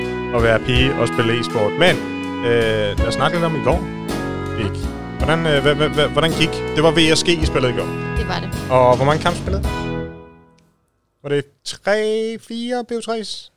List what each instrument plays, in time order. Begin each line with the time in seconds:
Already playing: slap bass B1, grand piano B2 B3 F#4 D#5, horn section E4 F#4 B4
0.01 snare, ride
0.38 slap bass D#2, horn section B3 E4 G#4, kick, ride, tambourine
0.73 slap bass E2, grand piano E3 B3 E4, kick, ride
0.80 grand piano F#4
0.87 grand piano G#5
1.12 ride, tambourine
1.50 horn section A4, snare, ride, tambourine
1.86 slap bass F#2, horn section E4 G#4 B4, snare, ride, tambourine
2.23 ride
2.61 slap bass G#1, ride, tambourine
2.97 slap bass A1, grand piano A2 C#4 E4 A4, horn section E4 A4 C#5, kick, ride
3.35 horn section B4, ride, tambourine
3.72 horn section A4, kick, ride, tambourine
4.06 slap bass F#1, grand piano G#3 C#4 E4 F#4, horn section C#4 G#4, snare, ride, tambourine
4.11 horn section E4, grand piano A#4
4.46 ride
4.81 slap bass A#1, horn section B3 F#4, kick, ride, tambourine
5.18 slap bass B1, grand piano B2 D#4 F#4 B4, kick, ride
5.25 grand piano E4
5.56 ride, tambourine
5.93 snare, ride, tambourine
6.28 slap bass B1, grand piano B2 D#4 F#4, snare, ride, tambourine
6.33 horn section D#4 F#4 A4, grand piano A#4
6.38 grand piano B4
6.68 ride
7.04 slap bass D#2, ride, tambourine
7.38 grand piano E3 E4 G4
7.42 slap bass E1, horn section B3 E4 G#4, grand piano B4, kick, ride
7.48 grand piano G#4
7.79 ride, tambourine
8.16 kick, ride, tambourine
8.52 slap bass F#1, snare, tambourine
8.91 snare
9.09 snare
9.26 slap bass F#1, snare, tambourine
9.46 floor tom
9.63 slap bass E1, grand piano E2 G#3 B3 E4 B4, horn section B4, kick, crash, tambourine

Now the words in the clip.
at være pige og spille e-sport. Men øh, lad os snakke lidt om i går. Ja. Gik. Hvordan, øh, hva, hva, hva, hvordan gik? Det var VSG, I spillede i går. Det var det. Og hvor mange kampe spillede? Var det 3, 4 BO3's?